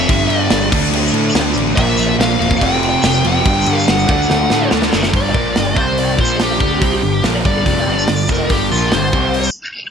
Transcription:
Already playing: E5
0.08 G1 G2 D3 G3, kick, crash
0.28 G2 D5, crash
0.50 G1, snare, crash
0.71 D2 D3 A3 D4, kick, crash
0.92 D2, crash
1.13 A2, crash
1.33 D2 D3 A3 D4, snare, crash
1.55 A1, crash
1.75 A#1 A#2 F3 A#3 E5, kick, crash
1.97 A#1, crash
2.18 A#1 F5, snare, crash
2.39 E1 A#2 F3 A#3, crash
2.51 kick
2.60 F1 F2 C3 F3 G5, kick, crash
2.83 crash
3.04 F1, snare, crash
3.24 F1 F2 C3 F3 G5, crash
3.45 G1 G2 D3 G3, kick, crash
3.66 G2, crash
3.75 F5
3.88 G1 F#5, snare, crash
4.08 D2 D3 A3 D4 F#5, kick, crash
4.30 D2, snare
4.50 A2, snare
4.70 D2 D3 A3 D4, snare
4.82 snare
4.93 F#1, snare
5.03 snare
5.12 G1 G2 D3 G3, kick, open hi-hat
5.16 D5
5.34 A#1 A#2 F3 A#3, kick
5.55 G1 G2 D3, snare, open hi-hat
5.74 C2 C3 G3 C4 C5, kick
5.98 D5, open hi-hat
6.18 A#1 A#2 F3 A#3 C5, kick
6.39 G4, snare, open hi-hat
6.60 D2 D3 A3 D4, kick
6.80 C2 C3 G3 C4, kick, open hi-hat
7.02 G1 G2 D3
7.23 A#1 A#2 F3 A#3, snare, open hi-hat
7.44 G1 G2 D3 G3 D5, kick
7.65 F1 F2 C3 F3, kick, open hi-hat
7.86 G1 G2 D3 G3
8.08 G1 G2 D3, snare, open hi-hat
8.28 F1 F2 C3 F3 A#4, kick
8.49 G1 G2 D3 G3 G4, kick, open hi-hat
8.71 A#1 A#2 F3 A#3 F4
8.92 G1 G2 D3 C5, snare, open hi-hat
9.12 C2 C3 G3 C4, kick
9.34 open hi-hat

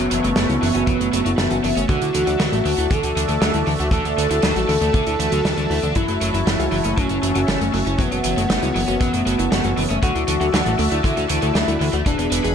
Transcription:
Already playing: B3 F#4 C#5 E5 A5, downlifter
0.11 F#1 E3 F#3, closed hi-hat
0.24 F#1 F#3 A3, closed hi-hat
0.36 F#1 A3, snare, closed hi-hat
0.49 C#2 C#4 E4, closed hi-hat
0.62 F#1 E3 F#3, open hi-hat
0.75 F#1 C#4 F#4, closed hi-hat
0.87 F#1 E3 F#3, kick, closed hi-hat
1.00 F#1 F#3 A3, closed hi-hat
1.13 F#1 F#3 A3, closed hi-hat
1.26 F#1 F#3 E4, closed hi-hat
1.38 F#1 E3 A3, snare, closed hi-hat
1.50 F#1 C#4 F#4, closed hi-hat
1.64 F#1 E3 F#3, open hi-hat
1.76 F#1 A3 C#4, closed hi-hat
1.89 D2 D3 A3 F#4 D5, kick, closed hi-hat
2.02 D2 D3 E4, closed hi-hat
2.14 D2 D3 E3, closed hi-hat
2.27 D2 D3 F#4, closed hi-hat
2.40 D2 E3 F#3, snare, closed hi-hat
2.52 A1 A3, closed hi-hat
2.65 D2 D3 A3, open hi-hat
2.78 D2 A3 E4, closed hi-hat
2.91 D2 D3 E3 A4, kick, closed hi-hat
3.03 D2 D3 F#4, closed hi-hat
3.16 D2 D3 E3, closed hi-hat
3.29 D2 D3 A3, closed hi-hat
3.42 D2 F#3 A3, snare, closed hi-hat
3.54 D2 A3 E4, closed hi-hat
3.67 D2 D3 E3, open hi-hat
3.80 D2 A3 F#4, closed hi-hat
3.91 D2 D3 E3 A4, kick, closed hi-hat
4.05 D2 D3 A3, closed hi-hat
4.18 D2 D3 A3, closed hi-hat
4.31 D2 D3 E4, closed hi-hat
4.42 D2 E3 F#3, snare, closed hi-hat
4.56 A1 A3 F#4, closed hi-hat
4.69 D2 D3 E3, open hi-hat
4.81 D2 A3, closed hi-hat
4.94 D2 D3 A3, kick, closed hi-hat
5.07 D2 D3 E4, closed hi-hat
5.19 D2 E3 A3, closed hi-hat
5.32 D2 D3 F#3, closed hi-hat
5.45 D2 E3 F#3, snare, closed hi-hat
5.57 D2 D3 E3, closed hi-hat
5.70 D2 A3 E4, open hi-hat
5.83 D2 E3 D4, closed hi-hat
5.95 F#1 E3 F#3 E4 C#5, kick, closed hi-hat
6.08 F#1 F#3 A3, closed hi-hat
6.21 F#1 F#3 A3, closed hi-hat
6.34 F#1 F#3 E4, closed hi-hat
6.47 F#1 E3 A3, snare, closed hi-hat
6.59 C#2 C#4 F#4, closed hi-hat
6.72 F#1 E3 F#3, open hi-hat
6.84 F#1 A3 C#4, closed hi-hat
6.97 F#1 F#3 A3 C#4, kick, closed hi-hat
7.09 F#1 F#3 E4, closed hi-hat
7.23 F#1 E3 F#3, closed hi-hat
7.35 F#1 F#3 F#4, closed hi-hat
7.48 F#1 E3 A3, snare, closed hi-hat
7.61 F#1 A3 C#4, closed hi-hat
7.74 F#1 F#3 A3, open hi-hat
7.86 F#1 C#4 E4, closed hi-hat
7.99 F#1 E3 F#3 B3, kick, closed hi-hat
8.12 F#1 F#3 F#4, closed hi-hat
8.24 F#1 E3 F#3, closed hi-hat
8.37 F#1 F#3 A3, closed hi-hat
8.50 F#1 A3, snare, closed hi-hat
8.62 C#2 C#4 E4, closed hi-hat
8.75 F#1 E3 F#3, open hi-hat
8.88 F#1 C#4 F#4, closed hi-hat
9.01 F#1 E3 F#3, kick, closed hi-hat
9.13 F#1 F#3 A3, closed hi-hat
9.26 F#1 F#3 A3, closed hi-hat
9.39 F#1 F#3 E4, closed hi-hat
9.52 F#1 E3 A3, snare, closed hi-hat
9.64 F#1 C#4 F#4, closed hi-hat
9.77 F#1 E3 F#3, open hi-hat
9.90 F#1 A3 C#4, closed hi-hat
10.03 D2 D3 A3 F#4 D5 E5 A5, kick, closed hi-hat
10.15 D2 D3 E4, closed hi-hat
10.28 D2 D3 E3, closed hi-hat
10.41 D2 D3 F#4, closed hi-hat
10.53 D2 E3 F#3, snare, closed hi-hat
10.66 A1 A3, closed hi-hat
10.79 D2 D3 A3, open hi-hat
10.92 D2 A3 E4, closed hi-hat
11.04 D2 D3 E3 E4, kick, closed hi-hat
11.17 D2 D3 F#4, closed hi-hat
11.29 D2 D3 E3, closed hi-hat
11.42 D2 D3 A3, closed hi-hat
11.55 D2 F#3 A3, snare, closed hi-hat
11.68 D2 A3 E4, closed hi-hat
11.80 D2 D3 E3, open hi-hat
11.93 D2 A3 F#4, closed hi-hat
12.06 E1 E3 D4 G#4 B4 B5, kick, closed hi-hat
12.19 E1 E3 B3, closed hi-hat
12.31 E1 E3 B3, closed hi-hat
12.44 E1 E3 G#4, closed hi-hat

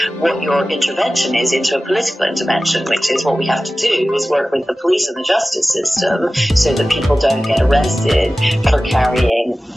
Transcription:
Already playing: G3 D4 F4 C5
0.07 F3 G3 C4 D4 G4, closed hi-hat
0.34 A4
0.47 F3 G3 C4 D4 G4, closed hi-hat, high woodblock
0.61 G4, closed hi-hat
0.75 A4
0.88 G5
1.01 F3 G3 C4 D4 G4, closed hi-hat, high woodblock
1.14 G4, closed hi-hat
1.41 F3 G3 C4 D4 G4 A4
1.55 D5, closed hi-hat
1.68 G4, closed hi-hat
1.81 F3 G3 C4 D4 G4
1.94 G5
2.08 D5, closed hi-hat
2.21 E3 G3 C4 E4 G4 C5, closed hi-hat
2.48 D5
2.62 E3 G3 B3 C4 G4 C5, closed hi-hat, high woodblock
2.75 G4 C5, closed hi-hat
2.89 D5
3.02 A4 C6
3.15 E3 G3 C4 G4, closed hi-hat, high woodblock
3.29 G4 C5, closed hi-hat
3.55 E3 G3 B3 C4 G4 A4 D5
3.69 G5, closed hi-hat
3.82 B4 C5, closed hi-hat
3.95 E3 G3 B3 C4 G4
4.09 C5 C6
4.23 G5, closed hi-hat
4.36 C5
4.63 D5
4.77 C5
4.90 C5
5.03 D5
5.16 C6
5.43 C5
5.70 C5
5.83 E5
5.97 G5, high tom
6.10 B4, high tom
6.23 C5
6.37 C5, mid tom
6.50 A1 E3 A3 B3 C4 G4 A4 B4, kick, closed hi-hat, crash, ride
6.64 closed hi-hat
6.77 A2 B4, open hi-hat, ride
6.90 A1 E3 A3 B3 C4 G4 A4, closed hi-hat, high woodblock
7.03 A1 A4 D5, kick, clap, closed hi-hat, ride
7.17 B4, closed hi-hat
7.30 A2 E5 A5, open hi-hat, ride
7.44 E3 A3 B3 C4 G4, closed hi-hat, high woodblock
7.57 A1 A4 D5, kick, closed hi-hat, ride
7.71 closed hi-hat
7.84 A2 E3 A3 B3 C4 G4 B4 E5, open hi-hat, ride
7.98 A2 E5, closed hi-hat
8.10 A1 A4 C5, kick, clap, closed hi-hat, ride
8.24 E3 A3 B3 C4 G4, closed hi-hat
8.38 A2 B4 A5, open hi-hat, ride
8.51 A2 E5, closed hi-hat
8.64 A1 E3 A3 B3 C4 G4 A4, kick, closed hi-hat, ride
8.78 closed hi-hat
8.91 A2 B4, kick, open hi-hat, ride
9.05 A1 E3 A3 B3 C4 G4 A4, closed hi-hat, high woodblock
9.17 A1 A4, kick, clap, closed hi-hat, ride

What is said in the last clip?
what your intervention is into a political intervention, which is what we have to do is work with the police and the justice system so that people don't get arrested for carrying